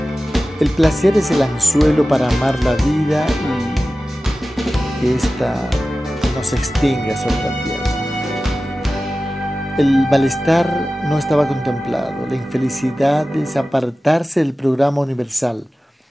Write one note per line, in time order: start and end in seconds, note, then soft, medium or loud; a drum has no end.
0.00 0.28 D2 loud
0.00 0.63 D3 medium
0.00 0.70 A3 loud
0.00 0.63 C#4 medium
0.00 0.63 E4 medium
0.00 0.73 F#4 medium
0.00 0.68 A4 loud
0.00 0.80 A4 medium
0.00 0.70 C5 loud
0.00 0.83 F#5 medium
0.00 0.83 C6 medium
0.00 4.70 D6 medium
0.17 closed hi-hat medium
0.17 tambourine medium
0.26 snare soft
0.35 0.77 F#2 loud
0.35 kick loud
0.35 snare loud
0.35 clap loud
0.35 closed hi-hat medium
0.35 tambourine loud
0.66 kick medium
0.66 snare soft
0.66 closed hi-hat medium
0.66 tambourine medium
0.82 1.25 D2 loud
0.82 1.60 D3 medium
0.82 1.78 B3 medium
0.82 1.16 D4 medium
0.82 1.78 D4 medium
0.82 1.16 G4 medium
0.82 1.81 G4 medium
0.82 1.60 G4 loud
0.82 1.16 B4 loud
0.82 1.80 D5 medium
0.82 1.81 B5 medium
0.82 kick loud
0.82 closed hi-hat loud
0.82 tambourine medium
1.14 closed hi-hat medium
1.14 tambourine medium
1.23 1.38 D4 medium
1.23 1.39 G4 medium
1.23 1.39 A4 medium
1.32 1.59 B1 medium
1.32 snare loud
1.32 clap loud
1.32 closed hi-hat medium
1.32 tambourine loud
1.47 1.79 D4 medium
1.47 1.81 G4 medium
1.47 1.81 A4 medium
1.64 1.79 E2 loud
1.64 2.58 C4 loud
1.64 2.58 F#4 medium
1.64 2.13 A4 loud
1.64 closed hi-hat medium
1.64 tambourine medium
1.80 2.23 D2 loud
1.80 2.58 D3 medium
1.80 2.65 A3 medium
1.80 2.65 C4 medium
1.80 2.65 D4 medium
1.80 2.65 F#4 medium
1.80 2.78 A4 medium
1.80 2.65 C5 medium
1.80 4.71 F#5 medium
1.80 2.78 C6 medium
1.80 kick loud
1.80 closed hi-hat medium
1.80 tambourine medium
2.13 2.29 C5 loud
2.13 closed hi-hat medium
2.13 tambourine medium
2.22 snare soft
2.30 2.57 B1 loud
2.30 2.60 C5 loud
2.30 kick loud
2.30 snare loud
2.30 clap loud
2.30 closed hi-hat loud
2.30 tambourine loud
2.62 2.76 F#1 loud
2.62 2.79 C5 loud
2.62 kick medium
2.62 snare soft
2.62 closed hi-hat medium
2.62 tambourine medium
2.78 3.20 G1 loud
2.78 3.55 G2 medium
2.78 3.11 G3 medium
2.78 3.11 B3 medium
2.78 4.53 B3 medium
2.78 3.11 D4 medium
2.78 4.53 D4 medium
2.78 3.12 F#4 medium
2.78 4.72 G4 medium
2.78 4.53 G4 loud
2.78 3.12 B4 medium
2.78 4.72 B5 medium
2.78 kick loud
2.78 closed hi-hat loud
2.78 tambourine medium
3.10 closed hi-hat medium
3.10 tambourine medium
3.18 3.34 G3 medium
3.18 3.34 B3 medium
3.18 3.34 D4 medium
3.18 3.34 F#4 medium
3.18 3.34 B4 medium
3.28 3.70 F#1 medium
3.28 kick medium
3.28 snare loud
3.28 clap medium
3.28 closed hi-hat medium
3.28 tambourine medium
3.43 4.13 G3 medium
3.43 4.13 B3 medium
3.43 4.13 D4 medium
3.43 3.52 A#4 medium
3.43 4.14 F#5 medium
3.50 4.17 B4 medium
3.59 closed hi-hat medium
3.59 tambourine medium
3.77 4.18 D2 medium
3.77 kick loud
3.77 closed hi-hat medium
3.77 tambourine medium
4.08 closed hi-hat medium
4.08 tambourine medium
4.25 4.52 B1 loud
4.25 kick loud
4.25 snare medium
4.25 clap loud
4.25 tambourine loud
4.42 snare medium
4.56 4.71 C#2 medium
4.56 snare loud
4.56 tambourine medium
4.66 snare loud
4.73 5.16 D2 loud
4.73 8.81 D3 medium
4.73 5.51 D3 medium
4.73 5.71 G3 medium
4.73 5.71 B3 medium
4.73 5.69 B3 medium
4.73 5.48 D4 medium
4.73 5.04 D4 medium
4.73 5.71 G4 medium
4.73 5.03 G4 loud
4.73 5.48 G4 medium
4.73 5.71 B4 medium
4.73 5.49 B4 medium
4.73 kick loud
4.73 crash loud
4.73 tambourine medium
5.05 5.69 D4 medium
5.05 5.55 A4 loud
5.05 closed hi-hat medium
5.05 tambourine medium
5.23 5.50 B1 medium
5.23 kick medium
5.23 snare loud
5.23 clap medium
5.23 closed hi-hat medium
5.23 tambourine loud
5.54 5.70 C2 medium
5.54 5.72 B4 loud
5.54 closed hi-hat medium
5.54 tambourine medium
5.72 6.15 D2 loud
5.72 6.53 D3 medium
5.72 6.75 A3 medium
5.72 5.98 C4 medium
5.72 6.75 C4 medium
5.72 5.99 D4 medium
5.72 6.72 F#4 medium
5.72 6.75 F#4 medium
5.72 5.99 F#4 medium
5.72 6.74 A4 medium
5.72 6.24 A4 medium
5.72 5.99 A4 medium
5.72 6.05 C5 loud
5.72 5.99 D5 medium
5.72 kick loud
5.72 closed hi-hat medium
5.72 tambourine medium
6.04 6.58 C4 medium
6.04 6.58 D4 medium
6.04 6.59 F#4 medium
6.04 6.59 A4 medium
6.04 6.22 D5 loud
6.04 6.59 D5 medium
6.04 closed hi-hat medium
6.04 tambourine medium
6.15 snare soft
6.22 6.68 F#1 loud
6.22 6.73 A4 medium
6.22 6.72 C5 medium
6.22 6.76 E5 loud
6.22 kick loud
6.22 snare loud
6.22 clap loud
6.22 closed hi-hat medium
6.22 tambourine loud
6.56 kick medium
6.56 snare soft
6.56 closed hi-hat medium
6.56 tambourine medium
6.74 7.21 G1 loud
6.74 7.61 G2 medium
6.74 8.83 G3 medium
6.74 7.58 B3 medium
6.74 8.83 B3 medium
6.74 7.58 D4 medium
6.74 7.58 F#4 medium
6.74 7.58 G4 medium
6.74 8.83 B4 medium
6.74 8.81 B4 loud
6.74 8.81 D5 medium
6.74 7.59 D5 medium
6.74 8.83 F#5 medium
6.74 8.85 F#5 loud
6.74 kick loud
6.74 closed hi-hat loud
6.74 tambourine medium
7.10 closed hi-hat medium
7.10 tambourine medium
7.29 7.60 D2 medium
7.29 kick medium
7.29 snare loud
7.29 clap loud
7.29 closed hi-hat medium
7.29 tambourine medium
7.65 7.83 B1 loud
7.65 closed hi-hat medium
7.65 tambourine medium
7.85 8.36 A1 loud
7.85 kick loud
7.85 closed hi-hat medium
7.85 tambourine medium
8.22 8.80 B3 medium
8.22 8.82 D4 medium
8.22 8.85 F#4 medium
8.22 8.85 G4 medium
8.22 8.29 C5 medium
8.22 closed hi-hat medium
8.22 tambourine medium
8.30 8.87 D5 loud
8.35 snare soft
8.45 8.79 F#1 medium
8.45 kick loud
8.45 snare medium
8.45 clap loud
8.45 tambourine loud
8.81 13.65 G1 medium
8.81 13.65 G2 medium
8.81 13.62 B3 medium
8.81 13.64 D4 medium
8.81 kick loud
8.81 clap medium
8.81 crash medium
8.85 13.66 D3 medium
8.85 13.66 G3 medium
8.85 13.66 B3 medium
8.85 13.66 G4 medium
8.85 13.67 G4 medium
8.85 13.66 B4 medium
8.85 13.68 D5 medium
8.85 13.66 G5 loud